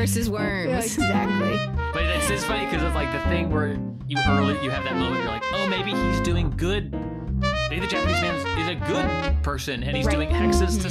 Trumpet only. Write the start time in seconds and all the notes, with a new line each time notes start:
1.01 F5
1.14 G#4
1.26 B4
1.41 D5
1.51 D#5
1.67 G4
1.77 A#4
1.93 D5
2.03 D#5
2.17 D5
2.27 C5
2.41 A#4
2.53 G#4
2.77 F4
2.92 E4
4.16 G5
4.29 F5
4.41 D#5
4.53 C#5
4.68 D#5
4.78 C5
4.93 A4
5.03 A#4
5.10 C5
5.20 A#4
5.27 G#4
5.41 C5
5.54 C#5
5.68 A#4
5.79 G4
5.92 C5
7.43 D5
7.53 D#5
7.69 F#4
7.80 A#4
7.94 C#5
8.06 D#5
8.13 F5
8.23 D#5
8.30 C#5
8.44 A#4
8.56 G#4
8.70 B3
8.80 D4
8.95 F#4
9.06 G#4
9.22 C#4